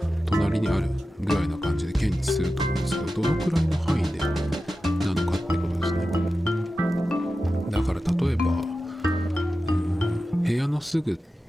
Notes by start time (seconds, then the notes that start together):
0.01 E2, closed hi-hat
0.33 D2 F3 A3 D4 E4, closed hi-hat
0.66 C2 F4, closed hi-hat
0.98 closed hi-hat
1.30 D2 D4, snare, closed hi-hat
1.63 D2 F4, closed hi-hat
1.95 C2, kick, snare
2.12 snare
2.27 G4, snare
2.44 snare
2.59 C2 F3 G3 C4 F4, snare
2.75 snare
2.91 F4, snare
3.07 snare
3.23 A1 F3 G3 C4 F4, snare
3.40 snare
3.55 E2, snare
3.71 snare
3.88 F2 E4, snare
4.04 snare
4.19 D2 G3 A3 C4 F4, snare
4.23 D4
4.36 snare
4.52 snare
4.68 snare
4.84 F2 D4, snare
5.00 snare
5.16 F2 F4, snare
5.33 snare
5.49 F2 E4
5.82 G3 A3 C4 E4 F4
6.13 F2 E4
6.45 A2 F4
6.78 F3 G3 A3 C4 E4
7.11 D4
7.43 F2
7.75 C2 E4
8.07 F3
8.24 E2
8.40 C4
9.04 F2 G3 A3 C4 D#4
9.37 F4
9.69 F2 D#4
10.01 A2 F4
10.33 F3